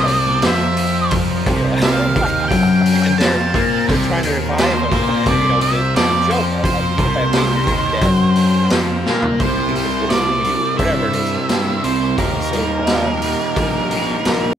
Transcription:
0.00 0.40 C2 medium
0.00 0.43 C3 loud
0.00 9.36 C4 medium
0.00 9.36 A#4 medium
0.00 0.41 D5 medium
0.00 9.36 G5 medium
0.07 open hi-hat medium
0.42 1.43 F2 medium
0.42 1.46 F3 loud
0.42 snare loud
0.42 open hi-hat medium
0.48 1.11 E5 medium
0.77 open hi-hat medium
1.11 kick loud
1.11 open hi-hat medium
1.46 2.12 C2 medium
1.46 2.16 C3 loud
1.46 kick loud
1.46 open hi-hat medium
1.81 2.48 F5 medium
1.81 snare loud
1.81 open hi-hat medium
2.16 2.48 D#2 loud
2.16 2.50 D#3 loud
2.16 kick loud
2.16 open hi-hat medium
2.48 3.16 F#2 medium
2.48 3.18 F#3 loud
2.48 3.14 G5 medium
2.48 kick loud
2.48 open hi-hat medium
2.86 open hi-hat medium
3.18 3.52 F2 medium
3.18 3.53 F3 loud
3.18 3.84 A5 loud
3.18 snare loud
3.18 open hi-hat medium
3.54 3.86 A#2 medium
3.54 3.87 A#3 loud
3.54 kick loud
3.54 open hi-hat medium
3.88 4.21 C2 medium
3.88 4.21 C3 loud
3.88 kick loud
3.88 open hi-hat medium
4.23 4.88 D#2 medium
4.23 4.91 D#3 loud
4.23 open hi-hat medium
4.58 5.29 C5 medium
4.58 snare loud
4.58 open hi-hat medium
4.92 5.24 A#2 medium
4.92 5.26 A#3 loud
4.92 kick loud
4.92 open hi-hat soft
5.26 5.91 C2 medium
5.26 5.95 C3 loud
5.26 5.62 D5 medium
5.26 kick loud
5.26 open hi-hat medium
5.61 5.96 E5 loud
5.61 open hi-hat medium
5.96 6.95 F2 medium
5.96 6.98 F3 loud
5.96 6.31 D5 medium
5.96 snare loud
5.96 open hi-hat medium
6.31 6.40 C5 medium
6.31 open hi-hat medium
6.64 8.67 C5 medium
6.64 kick medium
6.64 open hi-hat medium
6.98 7.63 C2 medium
6.98 7.67 C3 loud
6.98 kick loud
6.98 open hi-hat medium
7.33 snare loud
7.33 open hi-hat medium
7.67 8.00 D#2 medium
7.67 8.00 D#3 loud
7.67 kick loud
7.67 open hi-hat medium
8.01 8.67 F#2 medium
8.01 8.69 F#3 loud
8.01 kick loud
8.01 open hi-hat medium
8.36 open hi-hat medium
8.70 9.03 F2 medium
8.70 9.05 F3 loud
8.70 snare loud
8.70 open hi-hat medium
9.06 9.38 A#2 medium
9.06 9.39 A#3 medium
9.06 snare medium
9.22 floor tom medium
9.40 10.55 C2 medium
9.40 10.08 C3 medium
9.40 12.15 C4 medium
9.40 12.15 E4 medium
9.40 14.53 G4 medium
9.40 10.11 C5 medium
9.40 12.15 C5 medium
9.40 kick loud
9.40 open hi-hat medium
9.75 10.44 G3 medium
9.75 open hi-hat soft
10.09 10.78 C3 medium
10.09 10.78 D5 medium
10.09 snare loud
10.09 open hi-hat medium
10.44 11.13 G3 medium
10.44 open hi-hat soft
10.78 11.37 G2 medium
10.78 11.83 C3 medium
10.78 11.85 E5 medium
10.78 kick loud
10.78 open hi-hat medium
11.13 12.52 G3 medium
11.13 open hi-hat soft
11.48 11.78 G2 medium
11.48 12.17 C4 medium
11.48 snare loud
11.48 open hi-hat medium
11.84 12.13 C2 medium
11.84 12.18 C3 medium
11.84 12.18 C5 medium
11.84 open hi-hat medium
12.18 13.33 D#2 loud
12.18 12.86 D#3 medium
12.18 14.53 A#3 medium
12.18 14.53 D#4 medium
12.18 14.53 A#4 medium
12.18 kick loud
12.18 open hi-hat medium
12.53 13.23 G3 medium
12.53 open hi-hat soft
12.87 13.57 D#3 medium
12.87 snare loud
12.87 open hi-hat medium
13.22 13.92 G3 medium
13.22 open hi-hat medium
13.56 14.14 A#1 medium
13.56 14.53 D#3 medium
13.56 kick loud
13.56 open hi-hat medium
13.91 14.53 G3 medium
13.91 open hi-hat soft
14.25 14.53 A#1 medium
14.25 14.53 A#3 medium
14.25 snare loud
14.25 open hi-hat medium

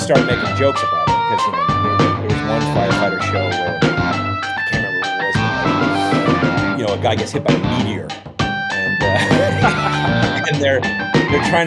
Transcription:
0.00 muted distorted electric guitar stroke medium
0.15 0.44 F5 loud
0.15 snare loud
0.15 closed hi-hat medium
0.30 0.45 F1 medium
0.30 0.45 F2 medium
0.30 kick loud
0.45 0.60 G1 medium
0.45 0.62 G2 medium
0.45 0.75 E5 medium
0.45 closed hi-hat medium
0.76 1.08 D5 medium
0.76 closed hi-hat medium
1.07 1.38 A#4 medium
1.07 kick loud
1.07 closed hi-hat medium
1.39 1.44 C5 medium
1.39 closed hi-hat medium
1.54 2.10 D5 medium
1.68 1.82 G1 medium
1.68 1.82 G2 medium
1.68 kick medium
1.68 closed hi-hat medium
1.83 1.98 G1 medium
1.83 1.98 G2 medium
1.99 2.13 G1 medium
1.99 2.13 G2 medium
1.99 snare loud
1.99 closed hi-hat loud
2.14 2.28 G1 medium
2.14 2.30 G2 medium
2.29 2.72 D2 loud
2.29 2.74 D3 medium
2.29 kick loud
2.29 closed hi-hat medium
2.61 closed hi-hat medium
2.74 2.90 A#1 medium
2.74 2.89 A#2 loud
2.74 kick loud
2.90 3.05 G1 medium
2.90 3.04 G2 loud
2.90 3.20 F5 medium
2.90 kick medium
2.90 closed hi-hat medium
3.05 muted distorted electric guitar stroke medium
3.05 muted fingered electric bass stroke soft
3.20 3.50 G1 medium
3.20 3.45 G2 medium
3.20 3.36 E5 medium
3.20 closed hi-hat medium
3.36 3.52 F5 medium
3.51 3.83 G5 medium
3.51 closed hi-hat medium
3.67 muted fingered electric bass stroke soft
3.67 muted distorted electric guitar stroke medium
3.81 4.10 F5 medium
3.81 snare loud
3.81 closed hi-hat medium
3.97 4.12 F1 medium
3.97 4.12 F2 loud
3.97 kick loud
4.11 4.27 G1 medium
4.11 4.28 G2 medium
4.11 4.44 E5 medium
4.11 closed hi-hat medium
4.43 4.57 G5 medium
4.43 closed hi-hat medium
4.58 5.03 A5 medium
4.73 kick medium
4.73 closed hi-hat medium
5.03 5.20 G5 loud
5.03 closed hi-hat medium
5.19 5.35 A#5 loud
5.35 5.49 A1 medium
5.35 5.50 A2 loud
5.35 5.65 G5 medium
5.35 kick medium
5.35 closed hi-hat medium
5.50 5.65 C2 medium
5.50 5.65 C3 loud
5.65 6.23 G1 medium
5.65 6.26 G2 loud
5.65 5.80 E5 medium
5.65 snare medium
5.81 5.95 F5 medium
5.81 snare medium
5.95 6.11 G5 medium
6.11 6.26 E5 medium
6.11 snare medium
6.26 6.55 F1 medium
6.26 6.56 F2 medium
6.26 6.42 D5 medium
6.26 snare medium
6.42 6.71 F5 medium
6.42 snare medium
6.57 6.72 G1 medium
6.57 6.71 G2 loud
6.57 kick medium
6.57 closed hi-hat medium
6.57 high conga medium
6.72 muted fingered electric bass stroke soft
6.72 muted distorted electric guitar stroke medium
6.88 7.16 G1 medium
6.88 7.12 G2 medium
6.88 closed hi-hat medium
7.03 low conga medium
7.17 closed hi-hat medium
7.17 high conga medium
7.17 low conga soft
7.33 muted fingered electric bass stroke soft
7.33 muted distorted electric guitar stroke medium
7.48 snare loud
7.48 closed hi-hat medium
7.48 low conga soft
7.63 7.78 F1 medium
7.63 7.78 F2 loud
7.63 kick loud
7.63 low conga medium
7.78 7.93 G1 medium
7.78 7.94 G2 medium
7.78 closed hi-hat medium
7.78 high conga medium
7.78 low conga soft
8.10 closed hi-hat medium
8.26 low conga medium
8.39 8.69 G5 medium
8.39 kick loud
8.39 closed hi-hat medium
8.39 high conga medium
8.70 9.02 A5 medium
8.70 closed hi-hat medium
8.86 low conga medium
9.00 9.15 G1 medium
9.00 9.15 G2 medium
9.00 9.32 A#5 loud
9.00 kick medium
9.00 closed hi-hat medium
9.00 high conga medium
9.00 low conga soft
9.16 9.30 G1 medium
9.16 9.31 G2 medium
9.31 9.46 G1 medium
9.31 9.46 G2 medium
9.31 9.63 G5 loud
9.31 snare loud
9.31 closed hi-hat medium
9.31 low conga soft
9.46 9.61 G1 medium
9.46 9.62 G2 medium
9.46 low conga medium
9.62 10.04 D2 medium
9.62 10.07 D3 loud
9.62 9.78 F5 medium
9.62 kick loud
9.62 closed hi-hat medium
9.62 high conga loud
9.62 low conga soft
9.78 9.93 E5 medium
9.93 10.50 G5 medium
9.93 closed hi-hat medium
10.07 10.22 A#1 medium
10.07 10.22 A#2 loud
10.07 kick loud
10.07 low conga medium
10.22 10.37 G1 medium
10.22 10.37 G2 loud
10.22 kick medium
10.22 closed hi-hat medium
10.22 high conga medium
10.38 muted fingered electric bass stroke soft
10.38 muted distorted electric guitar stroke medium
10.53 10.81 G1 medium
10.53 10.78 G2 medium
10.53 closed hi-hat medium
10.83 10.99 A5 medium
10.83 closed hi-hat medium
10.83 high conga medium
10.83 low conga soft
10.99 11.14 G5 medium
10.99 muted fingered electric bass stroke soft
10.99 muted distorted electric guitar stroke medium
11.14 11.28 A#5 medium
11.14 snare loud
11.14 closed hi-hat loud
11.14 low conga soft
11.28 11.43 F1 medium
11.28 11.44 F2 medium
11.28 11.39 C6 medium
11.28 kick loud
11.28 low conga medium
11.40 11.44 G#5 medium
11.40 11.58 A5 medium
11.44 11.58 G1 medium
11.44 11.58 G2 medium
11.44 closed hi-hat medium
11.44 high conga loud
11.44 low conga soft

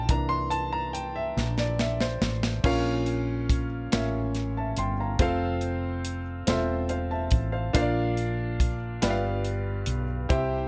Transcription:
0.00 0.11 E5 medium
0.00 0.11 F5 medium
0.00 0.12 G5 medium
0.00 0.11 A5 medium
0.00 0.10 A#5 medium
0.09 1.33 C2 loud
0.09 2.60 E3 medium
0.09 2.61 A#3 medium
0.09 2.61 D4 medium
0.09 0.32 A#5 loud
0.09 kick loud
0.09 closed hi-hat medium
0.29 0.52 C6 loud
0.50 0.55 A5 loud
0.50 closed hi-hat soft
0.73 0.95 A#5 medium
0.93 1.16 G5 medium
0.93 closed hi-hat medium
1.16 1.59 E5 medium
1.37 2.18 A#1 medium
1.37 snare medium
1.58 1.80 D5 medium
1.58 snare medium
1.79 1.99 E5 medium
1.79 snare medium
2.01 2.41 C5 medium
2.01 snare medium
2.21 2.61 A1 medium
2.21 snare medium
2.43 snare medium
2.63 3.87 A#1 loud
2.63 3.88 A#2 medium
2.63 3.65 C#4 loud
2.63 3.65 F4 medium
2.63 3.66 A#4 medium
2.63 3.66 C#5 medium
2.63 3.66 F5 loud
2.63 kick loud
2.63 crash loud
3.06 closed hi-hat soft
3.50 kick medium
3.50 closed hi-hat medium
3.92 4.74 A1 loud
3.92 4.93 C#4 medium
3.92 4.93 F4 medium
3.92 4.93 A#4 medium
3.92 4.94 C#5 medium
3.92 4.36 E5 medium
3.92 snare loud
3.92 closed hi-hat medium
4.35 snare soft
4.35 closed hi-hat medium
4.57 4.77 E5 medium
4.57 4.77 A5 medium
4.77 5.16 G1 medium
4.77 4.98 G5 medium
4.77 4.98 C6 medium
4.77 closed hi-hat medium
5.00 5.20 F5 medium
5.00 5.40 A#5 medium
5.19 6.43 F1 loud
5.19 6.20 C4 loud
5.19 6.21 F4 medium
5.19 6.21 A4 medium
5.19 6.21 C5 medium
5.19 6.22 F5 loud
5.19 kick loud
5.19 closed hi-hat loud
5.61 closed hi-hat soft
6.05 closed hi-hat medium
6.47 7.28 E1 medium
6.47 7.48 C4 medium
6.47 7.49 F4 medium
6.47 7.49 A4 medium
6.47 6.89 C5 medium
6.47 6.91 E5 medium
6.47 snare loud
6.47 closed hi-hat medium
6.89 7.10 C5 medium
6.89 7.10 F5 medium
6.89 closed hi-hat medium
7.11 7.52 E5 medium
7.11 7.51 A5 medium
7.31 7.71 A1 medium
7.31 kick loud
7.31 closed hi-hat medium
7.52 7.74 C5 medium
7.52 7.74 F5 medium
7.73 8.98 A#1 loud
7.73 8.98 A#2 medium
7.73 8.75 D4 loud
7.73 8.75 F4 medium
7.73 8.76 A#4 medium
7.73 7.82 C5 medium
7.73 8.76 F5 loud
7.73 kick loud
7.73 closed hi-hat loud
7.82 8.79 D5 medium
8.17 closed hi-hat soft
8.60 kick medium
8.60 closed hi-hat medium
9.02 9.84 G1 loud
9.02 10.26 G2 medium
9.02 10.03 F4 medium
9.02 10.03 G4 medium
9.02 10.03 B4 medium
9.02 10.04 D5 medium
9.02 9.10 E5 medium
9.02 snare loud
9.02 closed hi-hat loud
9.11 10.08 F5 medium
9.45 closed hi-hat medium
9.86 10.26 B1 medium
9.86 closed hi-hat medium
10.29 10.67 C2 loud
10.29 10.67 C3 medium
10.29 10.67 E4 loud
10.29 10.67 G4 loud
10.29 10.67 C5 loud
10.29 10.67 E5 medium
10.29 10.67 G5 loud
10.29 kick loud
10.29 closed hi-hat loud

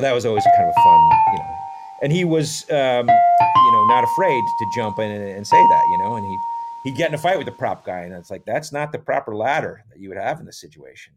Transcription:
0.37 0.44 G5 soft
0.46 0.78 F5 medium
0.77 1.11 A#5 medium
1.11 1.26 A5 medium
1.27 2.37 G5 soft
3.08 3.39 F5 medium
3.40 3.54 A5 medium
3.55 3.89 C6 medium
3.89 5.10 A#5 soft
5.52 9.60 A#5 medium

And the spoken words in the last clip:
that was always kind of a fun. You know, and he was um, you know not afraid to jump in and, and say that. You know, and he he'd get in a fight with the prop guy, and it's like that's not the proper ladder that you would have in this situation.